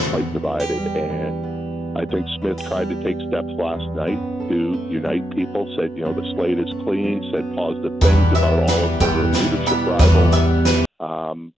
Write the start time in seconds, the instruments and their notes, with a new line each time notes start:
Already playing: twelve-string acoustic guitar A3 C4 F#4, five-string banjo C5 C6
0.12 steel-string acoustic guitar E2 B3
0.43 steel-string acoustic guitar E4
0.60 steel-string acoustic guitar G4
0.77 steel-string acoustic guitar G3
1.10 steel-string acoustic guitar E3
1.43 steel-string acoustic guitar B3
2.09 steel-string acoustic guitar E2 B3
2.42 steel-string acoustic guitar E4
2.58 steel-string acoustic guitar G4
2.75 steel-string acoustic guitar G3
3.74 steel-string acoustic guitar E2
4.07 steel-string acoustic guitar F#2 B3
4.40 steel-string acoustic guitar A4
4.73 steel-string acoustic guitar A3
5.05 steel-string acoustic guitar F#3
5.40 steel-string acoustic guitar B3
6.05 steel-string acoustic guitar F#2 B3
6.39 steel-string acoustic guitar A4
6.71 steel-string acoustic guitar A3
7.04 steel-string acoustic guitar F#3
7.37 steel-string acoustic guitar B3
8.01 twelve-string acoustic guitar E2 B2 E3 G3 B3 G4, upright bass E2, steel-string acoustic guitar E2 G3, five-string banjo B4, kick, snare, closed hi-hat
8.35 twelve-string acoustic guitar E3 G3 B3 G4, steel-string acoustic guitar B3, five-string banjo E5, closed hi-hat
8.68 steel-string acoustic guitar E3, twelve-string acoustic guitar E3 G3 B3 G4, five-string banjo B4, snare, closed hi-hat
9.00 upright bass E2, twelve-string acoustic guitar E2 B2 E3 G3 B3 G4, steel-string acoustic guitar G3, five-string banjo G5, kick, closed hi-hat
9.33 steel-string acoustic guitar B2, twelve-string acoustic guitar E3 G3 B3 G4, five-string banjo B4, snare, closed hi-hat
9.66 twelve-string acoustic guitar E3 G3 B3 G4, steel-string acoustic guitar B3, five-string banjo B5, closed hi-hat
9.99 twelve-string acoustic guitar E2 B2 E3 G3 B3 G4, steel-string acoustic guitar E2 G3, upright bass E2, five-string banjo B4, kick, snare, closed hi-hat
10.31 twelve-string acoustic guitar E3 G3 B3 G4, steel-string acoustic guitar B3, five-string banjo E5, closed hi-hat
10.65 twelve-string acoustic guitar E3 G3 B3 G4, steel-string acoustic guitar E3, five-string banjo B4, snare, closed hi-hat